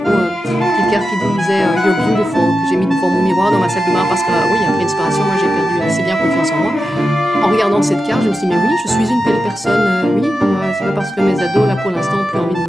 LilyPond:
<<
  \new Staff \with { instrumentName = "Bandoneon" } { \time 3/4 \key d \minor \tempo 4 = 156 f''4 r8 a''4 b''8~ | b''8 gis''4 fis''4 e''8 | a''4 r8 a''4 bes''8~ | bes''8 a''2~ a''8~ |
a''2. | e''2~ e''8 d''8~ | d''2 r8 f''8~ | \key f \major f''8 g''8 a''8 bes''8 a''8 bes''8~ |
bes''8 g''8 f''4 r8 d''8~ | d''8 e''8 f''8 g''8 f''8 g''8~ | g''8 e''8 d''4 r8 a''8 | }
  \new Staff \with { instrumentName = "Bandoneon" } { \time 3/4 \key d \minor r2. | r2. | r2. | <d' f' bes'>8 r8 <d' f' bes'>8 r8 <d' f' bes'>8 r8 |
<d' g' bes'>8 r8 <d' g' bes'>8 r8 <d' g' bes'>8 r8 | <cis' e' a'>8 r8 <cis' e' a'>8 r8 <cis' e' a'>8 r8 | <d' f' a'>8 r8 <d' f' a'>8 r8 <d' f' a'>8 r8 | \key f \major <c' f' a'>8 r8 <c' f' a'>8 r8 <c' f' a'>8 r8 |
<d' f' bes'>8 r8 <d' f' bes'>8 r8 <d' f' bes'>8 r8 | <d' g' bes'>8 r8 <d' g' bes'>8 r8 <d' g' bes'>8 r8 | <c' e' g'>8 r8 <c' e' g'>8 r8 <c' e' g'>8 r8 | }
  \new Staff \with { instrumentName = "Cello" } { \time 3/4 \key d \minor f'2. | e'2. | cis'2~ cis'8 r8 | f'2. |
g'2. | e'2. | f'2 d'4 | \key f \major r2. |
r2. | r2. | r2. | }
  \new Staff \with { instrumentName = "Nylon-string guitar" } { \time 3/4 \key d \minor <c ees a c' f'>16 r8. <c ees a c' f'>8 r8 <c ees a c' f'>8 r8 | <b, d gis b e'>16 r8. <b, d gis b e'>8 r8 <b, d gis b e'>8 r8 | <e a cis' e'>16 r8. <e a cis' e'>8 r8 <e a cis' e'>8 r8 | <d bes d' f'>16 r8. <d bes d' f'>8 r8 <d bes d' f'>8 r8 |
<d g bes d' g'>16 r8. <d g bes d' g'>8 r8 <d g bes d' g'>8 r8 | <e a cis' e'>16 r8. <e a cis' e'>8 r8 <e a cis' e'>8 r8 | <d a d' f'>16 r8. <d a d' f'>8 r8 <d a d' f'>8 r8 | \key f \major <c f a c' f'>16 r8. <c f a c' f'>8 r8 <c f a c' f'>8 r8 |
<d bes d' f'>16 r8. <d bes d' f'>8 r8 <d bes d' f'>8 r8 | <d g bes d' g'>16 r8. <d g bes d' g'>8 r8 <d g bes d' g'>8 r8 | <c e g c' e'>16 r8. <c e g c' e'>8 r8 <c e g c' e'>8 r8 | }
  \new Staff \with { instrumentName = "Upright bass" } { \clef bass \time 3/4 \key d \minor f,16. r8 r32 c,16. r8 r32 f,16. r8 r32 | e,16. r8 r32 b,,16. r8 r32 e,16. r16 fis,,32 g,,32 gis,,32 | a,,16. r8 r32 e,,16. r8 r32 a,,16. r16 g,,32 gis,,32 a,,32 | bes,,16. r8 r32 f,,16. r8 r32 bes,,16. r16 e,,32 f,,32 fis,,32 |
g,,16. r8 r32 d,16. r8 r32 g,,16. r16 fis,,32 g,,32 gis,,32 | a,,16. r8 r32 e,,16. r8 r32 a,,16. r16 b,,32 c,32 cis,32 | d,16. r8 r32 a,,16. r8 r32 d,16. r8 r32 | \key f \major f,16. r8 r32 c,16. r8 r32 f,16. r16 g,,32 aes,,32 a,,32 |
bes,,16. r8 r32 f,,16. r8 r32 bes,,16. r8 r32 | g,,16. r8 r32 d,16. r8 r32 g,,16. r8 r32 | c,16. r8 r32 g,,16. r8 r32 c,16. r16 d,32 ees,32 r32 | }
>>